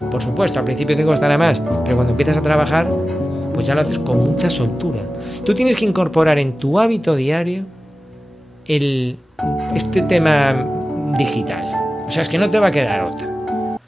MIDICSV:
0, 0, Header, 1, 2, 480
1, 0, Start_track
1, 0, Tempo, 1140684
1, 712, Tempo, 1188119
1, 1192, Tempo, 1279318
1, 1671, Time_signature, 4, 2, 24, 8
1, 1672, Tempo, 1312910
1, 3592, Tempo, 1174168
1, 5375, End_track
2, 0, Start_track
2, 0, Title_t, "Felt piano"
2, 0, Program_c, 0, 0
2, 0, Control_c, 0, 64, 127
2, 0, Note_on_c, 0, 38, 53
2, 0, Note_on_c, 0, 45, 33
2, 0, Note_on_c, 0, 54, 35
2, 0, Note_on_c, 0, 78, 75
2, 65, Note_off_c, 0, 45, 0
2, 113, Note_on_c, 0, 62, 36
2, 184, Note_off_c, 0, 54, 0
2, 239, Note_on_c, 0, 69, 41
2, 305, Note_off_c, 0, 62, 0
2, 354, Note_on_c, 0, 62, 38
2, 428, Note_off_c, 0, 69, 0
2, 465, Note_off_c, 0, 78, 0
2, 465, Note_on_c, 0, 76, 62
2, 479, Note_on_c, 0, 54, 32
2, 545, Note_off_c, 0, 62, 0
2, 597, Note_on_c, 0, 45, 36
2, 667, Note_off_c, 0, 54, 0
2, 697, Note_off_c, 0, 38, 0
2, 700, Note_on_c, 0, 74, 67
2, 708, Note_off_c, 0, 76, 0
2, 714, Note_off_c, 0, 45, 0
2, 715, Note_on_c, 0, 40, 46
2, 718, Control_c, 0, 64, 0
2, 774, Control_c, 0, 64, 127
2, 830, Note_on_c, 0, 47, 35
2, 945, Note_on_c, 0, 52, 39
2, 1020, Note_off_c, 0, 47, 0
2, 1070, Note_on_c, 0, 59, 33
2, 1141, Note_off_c, 0, 52, 0
2, 1179, Note_off_c, 0, 40, 0
2, 1181, Note_on_c, 0, 73, 60
2, 1186, Note_off_c, 0, 74, 0
2, 1193, Note_off_c, 0, 59, 0
2, 1194, Note_on_c, 0, 42, 43
2, 1199, Control_c, 0, 64, 0
2, 1257, Control_c, 0, 64, 127
2, 1311, Note_on_c, 0, 49, 32
2, 1436, Note_on_c, 0, 52, 32
2, 1501, Note_off_c, 0, 49, 0
2, 1555, Note_on_c, 0, 58, 34
2, 1626, Note_off_c, 0, 52, 0
2, 1643, Note_on_c, 0, 35, 37
2, 1654, Note_off_c, 0, 73, 0
2, 1658, Note_off_c, 0, 42, 0
2, 1659, Note_on_c, 0, 73, 57
2, 1661, Note_on_c, 0, 50, 26
2, 1666, Note_on_c, 0, 59, 29
2, 1670, Note_on_c, 0, 66, 29
2, 1675, Note_off_c, 0, 58, 0
2, 1677, Control_c, 0, 64, 0
2, 1744, Control_c, 0, 64, 127
2, 2138, Note_on_c, 0, 71, 43
2, 2147, Note_off_c, 0, 73, 0
2, 3108, Note_off_c, 0, 71, 0
2, 3562, Note_off_c, 0, 35, 0
2, 3571, Note_off_c, 0, 50, 0
2, 3573, Note_off_c, 0, 59, 0
2, 3576, Note_off_c, 0, 66, 0
2, 3584, Note_on_c, 0, 78, 67
2, 3597, Control_c, 0, 64, 0
2, 3598, Note_on_c, 0, 38, 43
2, 3654, Control_c, 0, 64, 127
2, 3714, Note_on_c, 0, 45, 36
2, 3821, Note_on_c, 0, 76, 53
2, 3830, Note_on_c, 0, 50, 34
2, 3832, Note_off_c, 0, 78, 0
2, 3909, Note_off_c, 0, 45, 0
2, 3954, Note_on_c, 0, 57, 35
2, 4026, Note_off_c, 0, 50, 0
2, 4056, Note_on_c, 0, 78, 58
2, 4069, Note_off_c, 0, 76, 0
2, 4072, Note_on_c, 0, 66, 39
2, 4146, Note_off_c, 0, 57, 0
2, 4197, Note_on_c, 0, 62, 40
2, 4263, Note_off_c, 0, 66, 0
2, 4297, Note_on_c, 0, 79, 56
2, 4303, Note_off_c, 0, 78, 0
2, 4313, Note_on_c, 0, 69, 36
2, 4386, Note_off_c, 0, 62, 0
2, 4428, Note_on_c, 0, 62, 42
2, 4505, Note_off_c, 0, 69, 0
2, 4540, Note_on_c, 0, 81, 69
2, 4545, Note_off_c, 0, 79, 0
2, 4553, Note_on_c, 0, 69, 44
2, 4624, Note_off_c, 0, 62, 0
2, 4679, Note_on_c, 0, 62, 40
2, 4747, Note_off_c, 0, 69, 0
2, 4793, Note_on_c, 0, 69, 42
2, 4869, Note_off_c, 0, 62, 0
2, 4911, Note_on_c, 0, 62, 37
2, 4985, Note_off_c, 0, 69, 0
2, 5017, Note_on_c, 0, 79, 62
2, 5026, Note_off_c, 0, 81, 0
2, 5029, Note_on_c, 0, 69, 39
2, 5102, Note_off_c, 0, 62, 0
2, 5144, Note_on_c, 0, 66, 40
2, 5221, Note_off_c, 0, 69, 0
2, 5253, Note_on_c, 0, 78, 64
2, 5262, Note_off_c, 0, 79, 0
2, 5271, Note_on_c, 0, 57, 37
2, 5338, Note_off_c, 0, 66, 0
2, 5375, Note_off_c, 0, 38, 0
2, 5375, Note_off_c, 0, 57, 0
2, 5375, Note_off_c, 0, 78, 0
2, 5375, End_track
0, 0, End_of_file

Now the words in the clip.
Por supuesto, al principio te costará más, pero cuando empiezas a trabajar, pues ya lo haces con mucha soltura. Tú tienes que incorporar en tu hábito diario el, este tema digital. O sea, es que no te va a quedar otra.